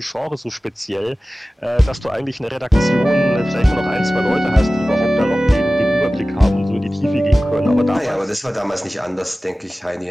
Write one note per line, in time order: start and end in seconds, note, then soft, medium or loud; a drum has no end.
1.79 kick medium
2.72 4.56 D2 medium
2.72 3.65 D3 medium
2.72 3.96 F#3 medium
2.72 3.35 C4 medium
2.72 6.38 F#4 medium
2.72 3.03 B4 medium
2.72 kick medium
3.05 3.34 D5 medium
3.37 4.27 C4 soft
3.37 3.67 E5 medium
3.64 5.48 D3 medium
3.64 4.60 F#5 medium
3.64 kick medium
3.98 5.80 F#3 medium
4.28 5.18 C4 medium
4.56 6.41 D2 medium
4.56 4.91 E5 medium
4.56 kick medium
4.89 5.22 D5 medium
5.19 6.10 C4 medium
5.19 5.54 B4 medium
5.49 7.32 D3 medium
5.49 6.10 D5 medium
5.49 kick medium
5.81 6.41 F#3 soft
6.12 6.38 C4 soft
6.41 8.01 G2 medium
6.41 kick medium
7.04 7.96 D4 soft
7.32 8.01 D3 medium
7.32 kick medium
7.65 8.01 B3 medium
7.96 8.01 D4 medium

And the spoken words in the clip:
Genres so speziell, äh, dass du eigentlich eine Redaktion äh, vielleicht nur noch ein, zwei Leute hast, die überhaupt da noch den, den Überblick haben und so in die Tiefe gehen können. Aber damals, Naja, aber das war damals nicht anders, denke ich, Heini.